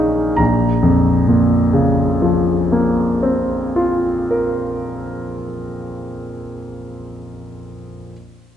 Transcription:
0.00 0.34 A#1 soft
0.00 0.41 C#4 soft
0.00 0.41 D#4 soft
0.00 0.18 G#4 soft
0.00 0.37 F5 medium
0.36 4.07 A#1 soft
0.36 4.06 A#5 soft
0.82 4.52 F2 soft
1.28 4.98 A#2 soft
1.73 5.43 C#3 soft
2.22 5.91 F3 soft
2.72 6.41 A#3 soft
3.23 6.92 C4 soft
3.76 7.30 F4 soft
4.31 7.30 A#4 soft

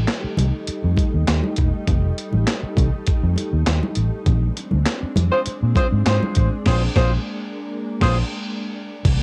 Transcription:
0.00 4.22 G3 medium
0.00 4.22 A3 medium
0.00 4.22 D#4 medium
0.07 snare loud
0.07 clap medium
0.07 closed hi-hat medium
0.24 muted fingered electric bass stroke soft
0.37 0.50 C2 loud
0.37 closed hi-hat medium
0.37 muted conga soft
0.37 high conga medium
0.37 low conga medium
0.67 muted fingered electric bass stroke soft
0.67 closed hi-hat medium
0.84 0.95 F2 loud
0.97 kick medium
0.97 closed hi-hat medium
0.97 muted conga soft
0.97 high conga medium
1.14 1.25 D#2 medium
1.27 1.40 D#2 medium
1.27 snare loud
1.27 clap medium
1.27 closed hi-hat medium
1.44 high conga medium
1.56 1.70 E1 medium
1.56 kick medium
1.56 closed hi-hat medium
1.56 muted conga soft
1.87 2.10 F1 medium
1.87 kick loud
1.87 closed hi-hat medium
1.87 muted conga soft
1.87 low conga medium
2.18 closed hi-hat medium
2.32 2.44 A1 medium
2.32 high conga medium
2.47 snare loud
2.47 clap medium
2.47 closed hi-hat medium
2.47 muted conga soft
2.63 muted fingered electric bass stroke medium
2.77 2.89 C2 medium
2.77 kick loud
2.77 closed hi-hat medium
2.77 muted conga soft
2.77 high conga medium
2.77 low conga medium
3.06 muted fingered electric bass stroke soft
3.06 kick loud
3.06 closed hi-hat medium
3.06 muted conga soft
3.23 3.34 F2 medium
3.36 closed hi-hat medium
3.36 high conga medium
3.53 3.63 D#2 medium
3.66 3.79 D#2 medium
3.66 snare loud
3.66 clap medium
3.66 closed hi-hat medium
3.66 muted conga soft
3.83 high conga medium
3.95 4.09 A1 medium
3.95 closed hi-hat medium
4.26 4.49 A#1 medium
4.26 9.01 G#3 medium
4.26 6.64 C4 medium
4.26 9.01 D4 medium
4.26 kick loud
4.26 closed hi-hat medium
4.26 low conga medium
4.57 closed hi-hat medium
4.57 muted conga soft
4.71 4.83 D2 medium
4.71 high conga medium
4.86 snare loud
4.86 clap medium
4.86 closed hi-hat medium
5.03 muted fingered electric bass stroke medium
5.16 5.28 F2 medium
5.16 closed hi-hat medium
5.16 muted conga soft
5.16 high conga medium
5.16 low conga medium
5.31 5.40 C4 loud
5.31 5.40 F4 loud
5.31 5.40 G#4 loud
5.31 5.40 C5 loud
5.46 muted fingered electric bass stroke soft
5.46 closed hi-hat medium
5.46 muted conga soft
5.63 5.73 A#2 medium
5.75 5.86 C4 loud
5.75 5.86 F4 loud
5.75 5.86 G#4 loud
5.75 5.86 C5 loud
5.75 kick medium
5.75 closed hi-hat medium
5.75 muted conga soft
5.75 high conga medium
5.92 6.03 G#2 medium
6.05 6.18 G#2 medium
6.05 6.49 C4 medium
6.05 6.49 F4 medium
6.05 6.49 G#4 medium
6.05 6.49 C5 loud
6.05 snare loud
6.05 clap medium
6.05 closed hi-hat medium
6.05 muted conga soft
6.23 high conga medium
6.35 6.48 A1 medium
6.35 kick medium
6.35 closed hi-hat medium
6.35 muted conga soft
6.66 6.87 A#1 loud
6.66 9.03 A#3 medium
6.66 6.81 C4 medium
6.66 6.81 F4 medium
6.66 6.81 G#4 medium
6.66 6.81 C5 medium
6.66 kick loud
6.66 snare loud
6.66 crash medium
6.95 7.16 A#1 medium
6.95 7.11 C4 medium
6.95 7.11 F4 loud
6.95 7.11 G#4 loud
6.95 7.11 C5 loud
6.95 kick loud
6.95 snare loud
8.00 8.22 A#1 loud
8.00 8.16 C4 loud
8.00 8.16 F4 loud
8.00 8.16 G#4 loud
8.00 8.16 C5 loud
8.00 kick loud
8.00 snare loud
8.00 crash medium
9.05 9.17 C2 medium
9.05 9.22 E3 medium
9.05 9.22 A#3 medium
9.05 9.22 D5 medium
9.05 kick loud
9.05 closed hi-hat medium
9.05 crash medium
9.05 muted conga soft
9.05 low conga medium

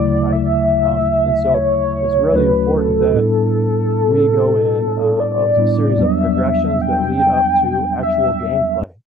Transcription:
0.00 1.07 D2 medium
0.00 1.08 C#3 medium
0.00 1.07 F#3 medium
0.00 1.08 A3 medium
0.00 1.08 E4 medium
0.00 0.34 D5 medium
0.32 1.56 E5 loud
1.54 2.37 C#5 loud
2.33 2.94 D2 medium
2.33 2.95 F#3 medium
2.33 2.95 A3 medium
2.33 2.95 C#4 medium
2.33 2.96 F#4 medium
2.33 2.78 B4 loud
2.76 5.21 A4 loud
3.14 4.31 A2 medium
3.14 4.32 G3 medium
3.14 4.32 B3 medium
3.14 4.32 D4 medium
3.14 4.33 E4 medium
5.20 6.02 D5 loud
5.57 5.98 A2 medium
5.57 5.97 G3 medium
5.57 5.98 B3 medium
5.57 5.98 D4 medium
5.57 6.00 E4 medium
5.98 7.29 E2 medium
5.98 7.30 F#3 medium
5.98 7.29 G3 medium
5.98 7.30 B3 medium
5.98 7.30 D4 medium
5.98 6.83 E5 loud
6.81 8.02 G5 loud
8.03 8.79 E5 loud

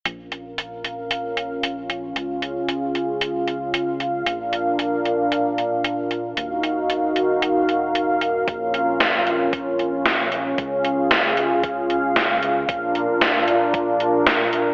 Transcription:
0.05 2.13 A#1 medium
0.05 4.23 C#4 medium
0.05 6.33 F4 medium
0.05 2.14 A#4 medium
0.05 2.14 F5 medium
0.05 closed hi-hat medium
0.32 closed hi-hat medium
0.58 closed hi-hat medium
0.84 closed hi-hat medium
1.11 closed hi-hat medium
1.37 closed hi-hat medium
1.63 closed hi-hat medium
1.90 closed hi-hat medium
2.16 4.24 C#2 medium
2.16 4.25 G#4 medium
2.16 6.33 F5 medium
2.16 closed hi-hat medium
2.42 closed hi-hat medium
2.69 closed hi-hat medium
2.95 closed hi-hat medium
3.21 closed hi-hat medium
3.48 closed hi-hat medium
3.74 closed hi-hat medium
4.00 closed hi-hat medium
4.26 6.35 A#1 medium
4.26 6.35 D4 medium
4.26 6.35 A#4 medium
4.26 closed hi-hat medium
4.53 closed hi-hat medium
4.79 closed hi-hat medium
5.05 closed hi-hat medium
5.32 closed hi-hat medium
5.58 closed hi-hat medium
5.84 closed hi-hat medium
6.11 closed hi-hat medium
6.37 8.45 D#1 medium
6.37 8.45 D#4 medium
6.37 8.45 F#4 medium
6.37 10.54 A#4 medium
6.37 10.54 F5 medium
6.37 closed hi-hat medium
6.63 closed hi-hat medium
6.90 closed hi-hat medium
7.16 closed hi-hat medium
7.42 closed hi-hat medium
7.69 closed hi-hat medium
7.95 closed hi-hat medium
8.21 closed hi-hat medium
8.48 10.56 A#1 medium
8.48 12.65 C#4 medium
8.48 10.56 F4 medium
8.48 kick loud
8.48 closed hi-hat medium
8.74 closed hi-hat medium
9.00 kick loud
9.00 snare loud
9.00 closed hi-hat medium
9.27 closed hi-hat medium
9.53 kick loud
9.53 closed hi-hat medium
9.79 closed hi-hat medium
10.06 kick loud
10.06 snare loud
10.06 closed hi-hat medium
10.32 closed hi-hat medium
10.58 12.66 C#2 medium
10.58 12.67 F4 medium
10.58 12.67 G#4 medium
10.58 14.73 F5 medium
10.58 kick loud
10.58 closed hi-hat medium
10.85 closed hi-hat medium
11.11 kick loud
11.11 snare loud
11.11 closed hi-hat medium
11.37 closed hi-hat medium
11.63 kick loud
11.63 closed hi-hat medium
11.90 closed hi-hat medium
12.16 kick loud
12.16 snare loud
12.16 closed hi-hat medium
12.43 closed hi-hat medium
12.69 14.73 A#1 medium
12.69 14.73 D4 medium
12.69 14.73 F4 medium
12.69 14.73 A#4 medium
12.69 kick loud
12.69 closed hi-hat medium
12.95 closed hi-hat medium
13.21 kick loud
13.21 snare loud
13.21 closed hi-hat medium
13.48 closed hi-hat medium
13.74 kick loud
13.74 closed hi-hat medium
14.00 closed hi-hat medium
14.27 kick loud
14.27 snare loud
14.27 closed hi-hat medium
14.53 closed hi-hat medium

